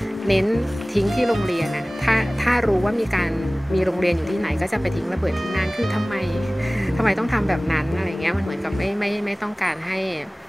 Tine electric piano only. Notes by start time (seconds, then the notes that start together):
0.01 A3 C#4 G4 A4
0.53 A3 D4 F4 C5
1.05 A3 D4 F4 G4
1.59 A3 D4 F4 C5
2.10 A3 D4 F4 C5
2.63 G#3 C#4 D#4 C5
3.17 G#3 C#4 D#4 A#4
3.70 G3 D#4 E4 C#5
4.24 G3 D#4 E4 C#5
4.75 G#3 C4 G4 A#4
5.27 G#3 C4 G4 A#4
5.82 G#3 C4 G4 C5
6.34 G#3 C4 G4 C5
6.87 F3 D4 D#4 A#4
7.39 F3 D4 D#4 A#4
7.91 G3 D#4 F4 A4
8.45 G3 D#4 F4 A4